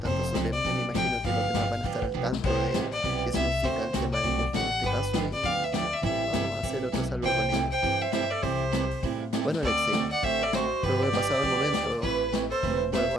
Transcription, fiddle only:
X:1
M:4/4
L:1/8
Q:"Swing" 1/4=200
K:C
V:1 name="Fiddle"
c2 z d2 z g2 | f4 z4 | c2 z d2 z e2 | c2 z d2 z ^f2 |
B2 z d f e d e | e6 z2 | g2 z g2 e e d | c4 z4 |
d3 ^f e d c2 | B d6 z | B2 z c2 z e2 |]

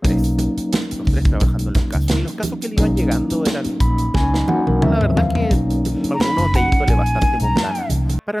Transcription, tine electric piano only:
X:1
M:4/4
L:1/16
Q:"Swing 16ths" 1/4=88
K:B
V:1 name="Tine electric piano"
z16 | z6 b2 [Cg] [F,D] [A,Ff] [CA] e2 =f2 | z16 |]
V:2 name="Tine electric piano"
[F,A,CD]16 | [F,A,CD]8 z4 [E,=F,=G,=CD]4 | [F,A,CD]16 |]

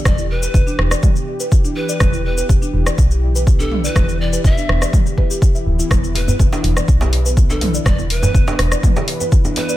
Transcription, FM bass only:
X:1
M:4/4
L:1/8
Q:1/4=123
K:Em
V:1 name="FM bass" clef=bass
E,,,2 E,,, E,,, z4 | E,,,2 E,,, E,,, B,,,4 | E,,,2 E,,, E,,, z3 D,,, | E,,,2 E,,, E,,, B,,,4 |
E,,,2 E,,, E,,, z4 |]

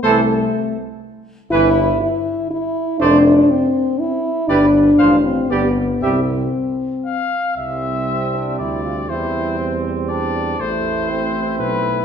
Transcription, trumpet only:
X:1
M:3/4
L:1/8
Q:1/4=120
K:C
V:1 name="Trumpet"
A z4 z | B z4 z | c z4 z | B z c z G z |
G z4 z | C6 | C4 D2 | E6 |]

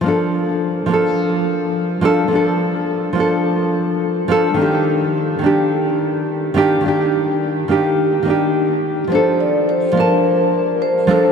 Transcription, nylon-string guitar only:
X:1
M:4/4
L:1/8
Q:"Swing 16ths" 1/4=106
K:Bb
V:1 name="Nylon-string guitar"
[F,B,DA]3 [F,B,DA]4 [F,B,DA] | [F,B,DA]3 [F,B,DA]4 [F,B,DA] | [E,B,DG]3 [E,B,DG]4 [E,B,DG] | [E,B,DG]3 [E,B,DG]2 [E,B,DG]3 |
[F,B,DA]3 [F,B,Da]4 [F,B,DA] |]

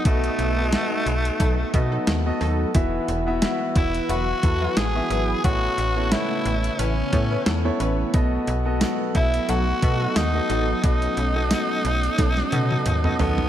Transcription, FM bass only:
X:1
M:4/4
L:1/16
Q:"Swing 16ths" 1/4=89
K:Bmix
V:1 name="FM bass" clef=bass
B,,,2 B,,,3 z B,,,2 B,,,2 B,,2 D,,2 D,,2 | E,,,2 E,,,3 z E,,,2 E,,,2 E,,2 A,,,2 G,,,2 | A,,,2 A,,,3 z A,,,2 A,,,2 A,,2 E,,2 A,,,2 | B,,,2 B,,,3 z B,,,2 B,,,2 B,,2 D,,2 A,,,2 |
B,,,2 B,,,3 z B,,,2 B,,,2 B,,2 D,,2 D,,2 |]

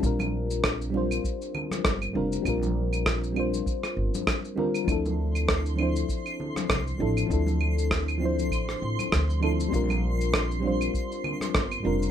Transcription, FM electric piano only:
X:1
M:4/4
L:1/8
Q:"Swing 16ths" 1/4=99
K:Bblyd
V:1 name="FM electric piano"
[G,CDFB]3 [G,CDFc]4 [G,CDFB] | [G,CDFB]3 [G,CDFc]4 [G,CDFB] | [F,CDEA]3 [F,CDEc]4 [F,CDEA] | [F,CDEA]3 [F,CDEc]4 [F,CDEA] |
[G,CDFB]3 [G,CDFc]4 [G,CDFB] |]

